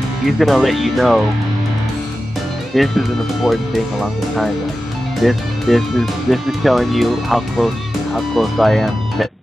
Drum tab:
CC |x-x-x-x---------|x-x-x-x-x-x-x-x-|x-x-x-x-x-x-x-x-|x-x-x-x-x-x-x-x-|
SD |----o---o-------|----o------oo---|----o-------o---|----o------oo---|
T1 |----------oo----|----------------|----------------|----------------|
T2 |------------o---|----------------|----------------|----------------|
FT |--------------oo|----------------|----------------|----------------|
BD |o---------------|o-------o-o---o-|o-------o-o---o-|o-------o-o---o-|

CC |x-x-x-x---------|
SD |----o---o-------|
T1 |----------oo----|
T2 |------------o---|
FT |--------------oo|
BD |o---------------|